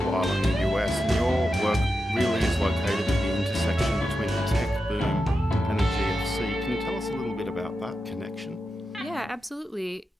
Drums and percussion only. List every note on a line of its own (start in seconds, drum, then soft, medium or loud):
0.23 snare soft
0.23 ride medium
0.44 kick medium
0.44 ride medium
0.88 snare soft
0.88 ride medium
1.09 kick medium
1.09 snare loud
1.09 ride medium
1.54 snare soft
1.54 ride medium
1.74 kick medium
1.74 ride medium
2.20 snare soft
2.20 ride medium
2.41 kick medium
2.41 snare loud
2.41 ride medium
2.87 snare soft
2.87 ride medium
3.08 kick medium
3.08 snare soft
3.08 ride medium
3.55 snare soft
3.55 ride medium
3.79 kick medium
3.79 snare loud
3.79 ride medium
4.28 snare soft
4.28 ride medium
4.51 kick medium
4.51 snare medium
5.01 high tom medium
5.26 kick medium
5.26 mid tom medium
5.53 mid tom loud
5.79 kick loud
5.79 crash loud